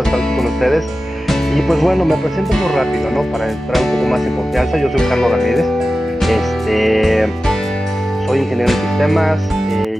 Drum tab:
RD |xxxxxx|xxxxxx|xxxxxx|xxxxxx|
SD |---o--|---o--|---o--|---o--|
BD |o-----|o-----|o-----|o-----|